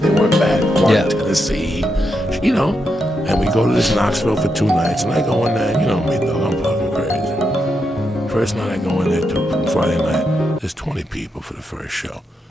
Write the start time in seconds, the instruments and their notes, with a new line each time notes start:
Already playing: nylon-string guitar D#3, mandolin D#4
0.03 nylon-string guitar G#3 C4 D#4, kalimba G#4
0.17 nylon-string guitar G#3 C4 D#4, kalimba A#4
0.32 nylon-string guitar D#3, kalimba C5, riq
0.46 nylon-string guitar G#3 C4 D#4
0.62 nylon-string guitar G#3 C4 D#4, kalimba A#4
0.76 nylon-string guitar D#3, kalimba C5, riq
0.89 nylon-string guitar G#3 C4 D#4, kalimba A#4
1.05 nylon-string guitar G#3 C4 D#4, kalimba G#4
1.20 nylon-string guitar C#3, kalimba C#5
1.37 nylon-string guitar G#3 C#4 D#4
1.51 nylon-string guitar G#3 C#4 D#4
1.65 nylon-string guitar G#2
1.82 nylon-string guitar G#3 C#4 D#4, kalimba D#5
1.97 nylon-string guitar G#3 C#4 D#4
2.13 nylon-string guitar F#2, kalimba C#5
2.28 nylon-string guitar A#3 C#4 F#4
2.41 nylon-string guitar A#3 C#4 F#4
2.57 nylon-string guitar C#3, kalimba A#4
2.71 nylon-string guitar A#3 C#4 F#4
2.86 nylon-string guitar A#3 C#4 F#4, kalimba C#5
3.01 nylon-string guitar D#3, kalimba D#5
3.17 nylon-string guitar C#4 D#4 G4
3.29 nylon-string guitar C#4 D#4 G4, kalimba G5
3.33 kalimba F5
3.45 nylon-string guitar A#2, kalimba D#5
3.59 nylon-string guitar C#4 D#4 G4
3.76 nylon-string guitar C#4 D#4 G4, kalimba C#5
3.90 nylon-string guitar G#2, kalimba C5
4.07 nylon-string guitar C4 F#4 G#4
4.22 nylon-string guitar C4 F#4 G#4, kalimba A#4
4.37 nylon-string guitar D#3, kalimba D#5
4.54 nylon-string guitar C4 F#4 G#4
4.69 nylon-string guitar C4 F#4 G#4, kalimba F#5
4.83 nylon-string guitar C#3, kalimba F5
4.99 nylon-string guitar C#4 F4 C5
5.14 nylon-string guitar C#4 F4 C5, kalimba D#5
5.29 nylon-string guitar G#2, kalimba C#5
5.45 nylon-string guitar C#4 F4 C5, kalimba F5
5.59 nylon-string guitar C#4 F4 C5
5.74 nylon-string guitar D#3, kalimba D#5
5.88 nylon-string guitar C#4 D#4 G4
6.04 nylon-string guitar C#4 D#4 G4, kalimba C#5
6.17 nylon-string guitar A#2
6.22 kalimba G4
6.33 nylon-string guitar C#4 D#4 G4
6.48 nylon-string guitar C#4 D#4 G4, kalimba A#4
6.63 nylon-string guitar G#2, kalimba C#5
6.80 nylon-string guitar C#4 F#4 G#4
6.92 nylon-string guitar C#4 F#4 G#4, kalimba D#5
7.10 nylon-string guitar G#2, kalimba F5
7.24 nylon-string guitar C4 F#4 G#4
7.37 nylon-string guitar C4 F#4 G#4, kalimba D#5
7.51 nylon-string guitar C#3, kalimba C#5
7.67 nylon-string guitar C#4 F4 C#5
7.82 nylon-string guitar C#4 F4 C#5
7.97 nylon-string guitar G#2
8.15 nylon-string guitar C#4 F4 C5
8.29 nylon-string guitar C#4 F4 C5
8.45 nylon-string guitar G#2
8.60 nylon-string guitar G#3 A#3 C4
8.75 nylon-string guitar G#3 A#3 C4
8.90 nylon-string guitar D#3, kalimba A#4
9.05 nylon-string guitar G#3 A#3 C4, kalimba G#4
9.21 nylon-string guitar G#3 A#3 C4, kalimba A#4
9.36 nylon-string guitar D#3, kalimba C5
9.50 nylon-string guitar G#3 A#3 C4, kalimba D#5
9.65 nylon-string guitar G#3 A#3 C4, kalimba C#5
9.80 nylon-string guitar D#3, kalimba C5
9.95 nylon-string guitar G#3 A#3 C4
9.99 kalimba C#5
10.10 nylon-string guitar G#3 A#3 C4
10.14 kalimba D#5
10.26 nylon-string guitar D#3
10.39 nylon-string guitar D#4 F4 G4
10.55 nylon-string guitar D#4